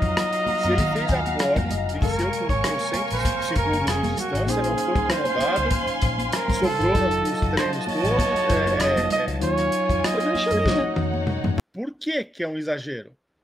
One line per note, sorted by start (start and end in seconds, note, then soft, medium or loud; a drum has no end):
0.00 0.14 F2 medium
0.00 1.97 F#3 medium
0.00 1.98 D#4 soft
0.00 1.98 F4 medium
0.00 1.97 F#4 medium
0.00 1.98 C#5 medium
0.00 1.68 D#5 loud
0.00 1.97 F5 medium
0.00 1.97 A#5 medium
0.00 kick medium
0.00 closed hi-hat soft
0.17 cross-stick loud
0.17 closed hi-hat medium
0.17 muted conga soft
0.17 high conga soft
0.33 closed hi-hat soft
0.47 muted fingered electric bass stroke soft
0.47 open hi-hat soft
0.47 high conga medium
0.47 low conga medium
0.63 0.76 F#2 medium
0.63 closed hi-hat soft
0.78 1.04 D#3 loud
0.78 kick medium
0.78 closed hi-hat medium
0.78 high conga medium
0.95 closed hi-hat soft
0.95 muted conga soft
1.09 1.35 D#2 medium
1.09 1.24 G#5 medium
1.09 kick medium
1.09 closed hi-hat medium
1.26 1.39 F#5 medium
1.26 closed hi-hat soft
1.26 high conga medium
1.39 1.69 F5 medium
1.39 cross-stick medium
1.39 closed hi-hat medium
1.39 muted conga soft
1.56 1.68 F2 medium
1.56 kick medium
1.56 closed hi-hat soft
1.56 muted conga soft
1.56 high conga medium
1.56 low conga medium
1.69 1.87 F#1 medium
1.69 2.00 D#5 medium
1.69 closed hi-hat medium
1.69 low conga medium
1.87 1.99 F1 medium
1.87 closed hi-hat soft
2.01 2.28 F#1 medium
2.01 4.45 C3 medium
2.01 4.46 C3 medium
2.01 6.92 F#3 medium
2.01 4.44 G#3 medium
2.01 4.46 A#3 medium
2.01 4.44 A#4 medium
2.01 2.46 A#4 medium
2.01 4.46 A#4 medium
2.01 4.46 F5 medium
2.01 4.45 F5 medium
2.01 4.44 G#5 medium
2.01 4.44 C#6 medium
2.01 kick medium
2.01 closed hi-hat medium
2.01 muted conga soft
2.18 cross-stick soft
2.18 closed hi-hat soft
2.18 muted conga soft
2.33 closed hi-hat medium
2.49 2.61 G#1 medium
2.49 3.07 C#5 medium
2.49 kick medium
2.49 closed hi-hat soft
2.64 cross-stick loud
2.64 closed hi-hat medium
2.64 muted conga soft
2.64 high conga soft
2.79 closed hi-hat soft
2.79 muted conga soft
2.94 muted fingered electric bass stroke soft
2.94 closed hi-hat medium
2.94 high conga medium
3.10 3.23 A#1 medium
3.10 3.54 C5 medium
3.10 closed hi-hat soft
3.25 kick medium
3.25 closed hi-hat loud
3.25 muted conga soft
3.25 high conga medium
3.42 muted fingered electric bass stroke soft
3.42 closed hi-hat soft
3.56 3.82 F#1 medium
3.56 3.85 A#4 medium
3.56 kick medium
3.56 closed hi-hat medium
3.73 closed hi-hat soft
3.73 high conga medium
3.87 4.13 F1 medium
3.87 4.16 G#4 medium
3.87 cross-stick medium
3.87 closed hi-hat medium
4.03 closed hi-hat soft
4.03 muted conga soft
4.03 high conga medium
4.03 low conga medium
4.17 4.52 F#4 medium
4.17 closed hi-hat medium
4.17 low conga medium
4.34 4.46 G#1 medium
4.34 closed hi-hat soft
4.47 4.74 A#1 medium
4.47 6.93 C#3 medium
4.47 6.90 A#3 medium
4.47 6.91 C#4 medium
4.47 6.93 D#4 medium
4.47 6.91 D#4 medium
4.47 5.13 G#4 medium
4.47 6.92 C5 medium
4.47 6.91 C5 medium
4.47 6.91 F5 medium
4.47 6.91 G#5 medium
4.47 6.91 C6 medium
4.47 closed hi-hat medium
4.47 muted conga soft
4.64 closed hi-hat soft
4.64 muted conga soft
4.78 closed hi-hat medium
4.95 5.08 C2 medium
4.95 kick medium
4.95 closed hi-hat soft
5.10 6.07 C5 medium
5.10 cross-stick loud
5.10 closed hi-hat medium
5.10 high conga soft
5.25 closed hi-hat soft
5.25 muted conga soft
5.39 muted fingered electric bass stroke soft
5.39 closed hi-hat medium
5.39 high conga medium
5.56 5.69 C#2 medium
5.56 closed hi-hat soft
5.71 kick medium
5.71 closed hi-hat loud
5.71 muted conga soft
5.71 high conga medium
5.87 muted fingered electric bass stroke soft
5.87 closed hi-hat soft
5.87 muted conga soft
6.02 6.29 A#1 medium
6.02 kick medium
6.02 closed hi-hat medium
6.18 closed hi-hat soft
6.18 high conga medium
6.32 6.66 A#4 medium
6.32 cross-stick medium
6.32 closed hi-hat medium
6.32 muted conga soft
6.48 kick medium
6.48 closed hi-hat soft
6.48 high conga medium
6.48 low conga medium
6.63 7.57 A4 loud
6.63 muted fingered electric bass stroke soft
6.63 open hi-hat soft
6.63 low conga medium
6.80 6.92 G#1 medium
6.80 closed hi-hat soft
6.93 7.21 F1 medium
6.93 9.38 D#3 medium
6.93 8.45 F#3 medium
6.93 10.61 F#3 medium
6.93 9.39 A3 medium
6.93 8.46 D#4 medium
6.93 8.46 F4 medium
6.93 9.38 F#4 medium
6.93 8.47 A4 medium
6.93 9.38 D#5 medium
6.93 10.61 F5 medium
6.93 9.38 A5 medium
6.93 kick medium
6.93 closed hi-hat medium
7.11 closed hi-hat soft
7.25 closed hi-hat medium
7.42 7.55 F#1 medium
7.42 kick medium
7.42 closed hi-hat soft
7.56 7.72 C5 medium
7.56 cross-stick loud
7.56 closed hi-hat medium
7.56 muted conga soft
7.56 high conga soft
7.73 closed hi-hat soft
7.87 8.81 C#5 loud
7.87 muted fingered electric bass stroke soft
7.87 open hi-hat soft
7.87 high conga medium
8.04 8.16 A1 medium
8.04 closed hi-hat soft
8.18 kick medium
8.18 closed hi-hat medium
8.18 muted conga soft
8.18 high conga medium
8.34 muted fingered electric bass stroke soft
8.34 closed hi-hat soft
8.48 8.76 F#1 medium
8.48 9.39 F#3 soft
8.48 9.40 D#4 soft
8.48 9.40 F4 soft
8.48 9.42 A4 medium
8.48 kick medium
8.48 closed hi-hat medium
8.66 closed hi-hat soft
8.66 high conga medium
8.80 9.06 F1 loud
8.80 9.11 D#5 loud
8.80 cross-stick medium
8.80 closed hi-hat medium
8.96 closed hi-hat soft
8.96 muted conga soft
8.96 high conga medium
8.96 low conga medium
9.10 9.26 D#5 loud
9.10 closed hi-hat medium
9.10 low conga medium
9.27 9.40 C#2 medium
9.27 closed hi-hat soft
9.40 9.68 D#2 medium
9.40 11.60 D#3 medium
9.40 10.62 F#3 medium
9.40 10.64 C#4 medium
9.40 10.62 D#4 medium
9.40 10.63 F4 medium
9.40 10.63 C#5 medium
9.40 10.07 C#5 loud
9.40 10.63 G#5 medium
9.40 closed hi-hat medium
9.40 muted conga soft
9.58 cross-stick soft
9.58 closed hi-hat soft
9.72 closed hi-hat medium
9.89 10.02 F2 medium
9.89 kick medium
9.89 closed hi-hat soft
10.04 11.28 D#5 medium
10.04 cross-stick loud
10.04 closed hi-hat loud
10.04 muted conga soft
10.04 high conga soft
10.20 closed hi-hat soft
10.20 muted conga soft
10.34 muted fingered electric bass stroke soft
10.34 open hi-hat soft
10.34 high conga medium
10.51 10.63 F#2 medium
10.51 closed hi-hat soft
10.64 10.92 F3 loud
10.64 11.60 A3 medium
10.64 11.60 C#4 medium
10.64 11.60 D#4 soft
10.64 11.60 D#4 medium
10.64 11.60 F#4 medium
10.64 10.73 C5 medium
10.64 11.60 C#5 medium
10.64 11.60 F#5 medium
10.64 kick loud
10.64 snare medium
10.64 high conga medium
10.72 11.60 C#5 medium
10.96 11.37 F2 medium
10.96 high tom medium
11.14 high conga medium
11.27 mid tom medium
11.27 muted conga soft
11.44 11.56 F#2 medium
11.44 mid tom medium
11.44 high conga medium
11.44 low conga medium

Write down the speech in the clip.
Se hum. ele fez a pole, venceu com trocentos segundos de distância, não foi incomodado, sobrou nos, nos treinos todos. É, é, é... Foi Gran Chelem, né? Por que, que é um exagero?